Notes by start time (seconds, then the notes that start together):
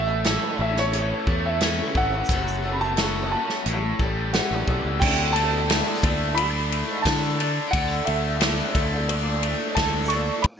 Already playing: A1 A2 A3 C#4 E4 A4 E5
0.24 A2 E3 A3 C#4 E4 A4, snare, closed hi-hat
0.59 A1 C#4 E5
0.77 C#5, snare
0.93 E3 A3 C#4 E4 A4, closed hi-hat
1.27 E2 A3 C#4 E4 A4, kick
1.46 E5
1.60 A2 E3 A3 C#4 E4 A4, snare, closed hi-hat
1.95 G#1 E3 A3 C#4 E4 A4 F#5, kick
2.29 F#1 F#2 F#3 A3 C#4 F#4 A4, kick, closed hi-hat
2.63 A3 C#4 F#4 A4
2.73 B5
2.81 A5
2.97 F#3 A3 C#4 F#4 A4, snare, closed hi-hat
3.32 C#4 A5
3.49 snare
3.66 A1 A2 G3 C#4 E4 A4, closed hi-hat
3.99 A1 G3 C#4 E4 A4, kick
4.33 A2 E3 G3 C#4 E4 A4 F#5, snare, closed hi-hat
4.51 A1
4.67 B1 E3 G3 C#4 E4 A4, kick
4.85 C#2
5.00 D2 D3 A3 D4 E4 A4 G5, kick, crash
5.33 A3 A5, ride
5.68 D3 A3 D4 E4 A4, snare, ride
6.03 D2 A3 E4 A4, kick, ride
6.07 D4
6.35 D4 B5, ride
6.71 A3, ride
7.02 D3 A3 A5, kick, ride
7.07 D4 E4 A4, snare
7.39 D4 E4 A4, ride
7.71 D2 D3 A3 D4 E4 F#5, kick, ride
7.75 A4
8.05 D2 A3 E5, ride
8.41 D3 A3 D4 E4 A4, snare, ride
8.74 D2 A3 D4 E4 A4, kick, ride
9.09 D4, ride
9.43 A3, ride
9.75 D2 D3 A3 D4 E4 A5, kick, snare, ride
9.79 A4
10.08 D4 E4 A4 C#6, ride
10.14 D4
10.42 B5